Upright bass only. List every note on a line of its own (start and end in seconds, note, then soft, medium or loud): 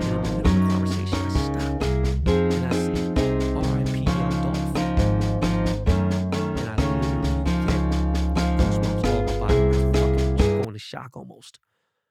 0.00 0.47 G#1 medium
0.45 1.32 F#2 loud
1.36 1.77 C#2 medium
1.81 2.26 C2 medium
2.26 3.12 F2 loud
3.16 3.58 C2 medium
3.61 4.07 C2 medium
4.07 4.93 C#2 loud
4.97 5.39 G#1 medium
5.42 5.89 G#1 medium
5.87 6.74 F#2 medium
6.78 7.20 C#2 medium
7.22 7.65 C#2 medium
7.68 8.54 C#2 loud
8.59 9.01 G#1 medium
9.03 9.51 G1 medium
9.49 10.35 C2 loud
10.39 10.64 G2 medium